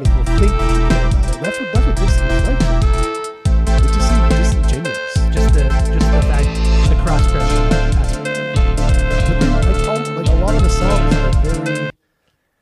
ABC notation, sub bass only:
X:1
M:4/4
L:1/16
Q:"Swing 16ths" 1/4=141
K:Dm
V:1 name="Sub bass" clef=bass
E,,,2 E,,,3 E,,, E,,,2 E,,,2 E,,, E,,, z4 | E,,,2 E,,,3 E,,, E,,,2 E,,,2 E,,, E,,, z4 | A,,,2 A,,,3 A,,, A,,,2 A,,,2 A,,, A,,, z4 | A,,,2 A,,,3 A,,, A,,,2 A,,,2 A,,, A,,,4- A,,, |
D,,,2 D,,,3 D,,, D,,,2 D,,,2 D,,, D,,, z4 | D,,,2 D,,,3 D,,, D,,,2 D,,,2 D,,, D,,, z4 | D,,,2 D,,,3 D,,, D,,,2 D,,,2 D,,, D,,, z4 |]